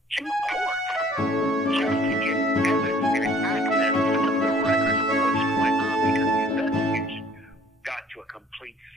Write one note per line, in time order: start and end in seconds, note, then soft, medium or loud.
0.24 0.39 G#5 medium
0.40 0.47 G#5 soft
0.49 0.96 F#5 medium
0.96 1.11 E5 medium
1.11 1.18 D5 soft
1.15 1.41 A2 medium
1.15 1.41 E3 medium
1.15 1.41 A3 soft
1.15 1.41 C#4 medium
1.15 1.41 E4 medium
1.15 1.40 A4 medium
1.15 1.64 C#5 soft
1.41 1.63 A3 soft
1.41 1.64 C#4 soft
1.41 1.64 E4 soft
1.41 1.64 A4 soft
1.64 1.86 A3 soft
1.64 1.86 C#4 soft
1.64 1.86 E4 medium
1.64 1.86 A4 medium
1.64 1.81 D5 soft
1.80 1.87 F#5 soft
1.86 2.11 A2 soft
1.86 2.11 E3 soft
1.86 2.09 A3 soft
1.86 2.10 C#4 soft
1.86 2.10 E4 soft
1.86 2.10 A4 soft
1.86 2.58 E5 medium
2.11 2.33 A3 soft
2.11 2.33 C#4 soft
2.11 2.33 E4 medium
2.11 2.33 A4 soft
2.34 2.55 A3 soft
2.34 2.55 C#4 soft
2.34 2.55 E4 soft
2.34 2.55 A4 soft
2.55 2.79 A2 medium
2.55 2.79 E3 medium
2.55 2.79 A3 medium
2.55 2.78 C#4 medium
2.55 2.78 E4 medium
2.55 2.77 A4 medium
2.55 2.99 C#5 medium
2.78 3.00 A3 soft
2.78 3.01 C#4 soft
2.78 3.02 E4 soft
2.78 3.02 A4 soft
3.01 3.24 A3 medium
3.01 3.24 C#4 medium
3.01 3.24 E4 medium
3.01 3.23 A4 medium
3.01 3.13 G#5 medium
3.25 3.49 A2 soft
3.25 3.49 E3 soft
3.25 3.48 A3 soft
3.25 3.48 C#4 soft
3.25 3.48 E4 soft
3.25 3.48 A4 soft
3.25 3.68 F#5 medium
3.49 3.71 A3 soft
3.49 3.72 C#4 medium
3.49 3.72 E4 medium
3.49 3.72 A4 medium
3.70 3.94 A4 soft
3.70 3.92 E5 medium
3.75 3.93 A3 soft
3.75 3.94 C#4 soft
3.75 3.95 E4 soft
3.92 4.18 A2 medium
3.92 4.18 E3 medium
3.92 4.18 A3 medium
3.92 4.18 C#4 medium
3.92 4.17 E4 medium
3.92 4.17 A4 medium
3.92 4.41 C#5 medium
4.18 4.38 A3 soft
4.18 4.40 C#4 soft
4.18 4.40 E4 soft
4.18 4.41 A4 soft
4.40 4.63 A3 medium
4.40 4.64 C#4 medium
4.40 4.64 E4 medium
4.40 4.63 A4 medium
4.40 4.62 E5 medium
4.63 4.88 A2 soft
4.63 4.88 E3 soft
4.63 4.85 A3 medium
4.63 4.86 C#4 soft
4.63 4.86 E4 medium
4.63 4.87 A4 medium
4.63 5.11 E5 medium
4.87 5.10 A3 soft
4.87 5.10 C#4 soft
4.87 5.10 E4 medium
4.87 5.10 A4 medium
5.09 5.32 A3 soft
5.09 5.32 C#4 soft
5.09 5.32 E4 soft
5.09 5.33 A4 soft
5.09 5.33 C#5 medium
5.33 5.57 A2 medium
5.33 5.57 E3 medium
5.33 5.56 A3 medium
5.33 5.56 C#4 medium
5.33 5.55 E4 medium
5.33 5.55 A4 medium
5.33 6.47 A5 medium
5.56 5.79 A3 soft
5.56 5.79 C#4 soft
5.56 5.80 E4 soft
5.56 5.79 A4 soft
5.80 6.02 A3 soft
5.80 6.02 C#4 medium
5.80 6.02 E4 medium
5.80 6.01 A4 medium
6.03 6.27 A2 soft
6.03 6.27 E3 medium
6.03 6.25 A3 soft
6.03 6.26 C#4 soft
6.03 6.26 E4 soft
6.03 6.26 A4 medium
6.26 6.49 A3 medium
6.26 6.49 C#4 medium
6.26 6.49 E4 medium
6.26 6.48 A4 medium
6.49 6.73 A3 soft
6.49 6.73 C#4 soft
6.49 6.73 E4 soft
6.49 6.73 A4 soft
6.72 6.92 A2 medium
6.72 6.92 E3 medium
6.72 6.92 A3 medium
6.72 6.93 C#4 medium
6.72 6.93 E4 medium
6.72 6.93 A4 medium
6.72 6.95 A5 soft